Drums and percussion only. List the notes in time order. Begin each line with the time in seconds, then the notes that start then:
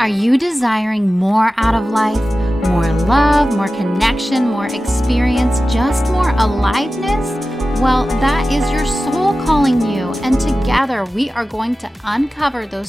1.63 shaker
1.97 shaker
2.15 shaker
2.30 shaker
2.65 shaker
2.83 shaker
2.99 shaker
3.33 shaker
3.51 shaker
3.67 shaker
4.01 shaker
4.19 shaker
4.35 shaker
4.69 shaker
4.88 shaker
5.04 shaker
5.38 shaker
5.55 shaker
5.72 shaker
6.05 shaker
6.24 shaker
6.40 shaker
6.74 shaker
6.92 shaker
7.08 shaker
7.42 shaker
7.60 shaker
7.76 shaker
8.10 shaker
8.28 shaker
8.44 shaker
8.78 shaker
8.96 shaker
9.13 shaker
9.46 shaker
9.64 shaker
9.80 shaker
10.14 shaker
10.32 shaker
10.48 shaker